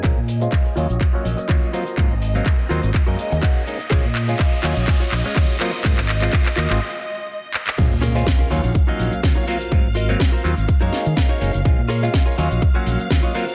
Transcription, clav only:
X:1
M:4/4
L:1/16
Q:"Swing 16ths" 1/4=124
K:Bbm
V:1 name="Clav"
[A,CF] z2 [A,DFc]3 [G,B,DF] z2 [G,B,Df]3 [G,B,DF]2 [G,B,CF] z | [G,B,CF] z2 [G,B,Cf]3 [G,B,CF] z2 [A,B,DE]3 [A,DE]2 [A,B,DE] z | [A,CDF] z2 [A,DF]3 [G,B,DF] z [A,CDF] z2 [A,Df]3 [G,B,CF] z | [A,CF] z2 [A,CF] [A,CF] z2 [A,CF] z8 |
[A,CDF] z2 [A,DFc]3 [G,B,DF] z2 [G,B,Df]3 [G,B,DF]2 [G,B,CF] z | [G,B,CF] z2 [G,B,Cf]3 [G,B,CF] z2 [A,B,DE]3 [A,B,DE]2 [A,B,DE] z | [A,CDF] z2 [A,DF]3 [G,B,DF] z2 [G,B,D]3 [G,B,DF]2 [G,B,CF] z |]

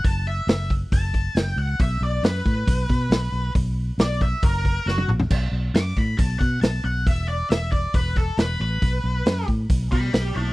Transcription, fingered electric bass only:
X:1
M:4/4
L:1/8
Q:1/4=137
K:Bm
V:1 name="Fingered electric bass" clef=bass
F,,,2 F,,,2 F,,,2 F,,, C,, | B,,, B,,, F,, A,, B,,, B,, B,,, B,,, | B,,,2 B,,,2 F,,,2 F,,, ^A,,, | B,,, B,,, F,, A,, B,,, B,, B,,, B,,, |
E,,,2 E,,,2 E,,,2 E,,, A,,, | B,,, B,,, F,, A,, B,,, B,, B,,, B,,, |]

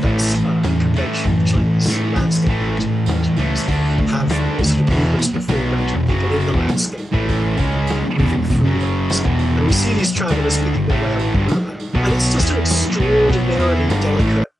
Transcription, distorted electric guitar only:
X:1
M:4/4
L:1/16
Q:1/4=100
K:Edor
V:1 name="Distorted electric guitar" clef=bass
[A,,E,A,]2 [A,,E,]2 [A,,E,]2 [A,,E,A,]2 [A,,E,]2 [A,,E,]2 [A,,E,A,]2 [A,,E,]2 | [A,,E,A,]2 [A,,E,]2 [A,,E,]2 [A,,E,A,]2 [D,A,D]2 [D,A,]2 [D,A,D]2 [D,A,]2 | [E,,B,,E,]2 z2 [B,,F,B,]3 [E,,B,,] [F,,C,F,]3 [E,,B,,] z3 [A,,E,A,]- | [A,,E,A,]2 [C,^G,C]3 z [E,,B,,] [E,,B,,] [E,,B,,] [F,,C,F,]4 [E,,B,,E,]3 |
[G,,D,G,]2 z2 [D,A,D]3 [G,,D,] [A,,E,A,]3 [G,,D,] z3 [B,,F,B,]- | [B,,F,B,]2 [E,B,E]3 z [B,,F,B,]2 [B,,F,B,]2 [E,B,E]2 [G,,D,G,]2 [A,,E,A,]2 |]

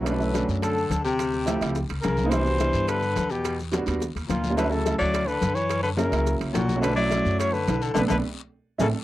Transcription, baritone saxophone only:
X:1
M:4/4
L:1/8
Q:1/4=213
K:Bm
V:1 name="Baritone saxophone" clef=bass
D,3 z D,3 =C,- | =C,4 z2 ^C,2 | E,4 D,3 B,,- | B,, z4 z ^A,,2 |
D, C,2 F,2 D,2 E,- | E, D, C,3 z ^A,,2 | D, F,3 F, D,2 D, | D, D, z4 C, z |]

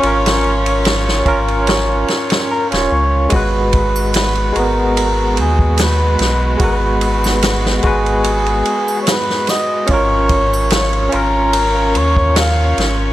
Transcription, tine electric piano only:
X:1
M:4/4
L:1/16
Q:"Swing 16ths" 1/4=73
K:G#dor
V:1 name="Tine electric piano"
[CEA]6 [CEA] z6 [CEc]3 | [G,FB]6 [G,B,F]8- [G,B,F]2 | [G,FB]6 [G,FB] z8 z | [CEA]6 [CEA]8- [CEA]2 |]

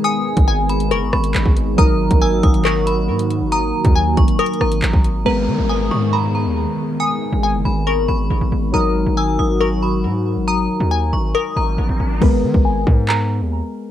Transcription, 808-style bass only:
X:1
M:4/4
L:1/16
Q:1/4=138
K:G#m
V:1 name="808-style bass" clef=bass
z3 G,,,4- G,,, F,,, G,,, G,,,2 G,,, G,,,3 | G,,,3 G,,,3 G,,,6 G,,3 G,,,- | G,,,2 z D,,3 G,,,2 z2 G,,,2 G,,, G,,,3 | G,,,2 D, G,,,3 G,,4- G,, D,,2 z3 |
z3 G,,,2 F,,, G,,,4 G,,,2 G,,, G,,, G,,,2 | G,,,3 G,,,3 G,,,6 G,,3 G,,,- | G,,,2 z D,,3 G,,,2 z2 G,,,2 G,,, G,,, G,,,2 | G,,,2 D, G,,,3 G,,4- G,, D,,2 z3 |]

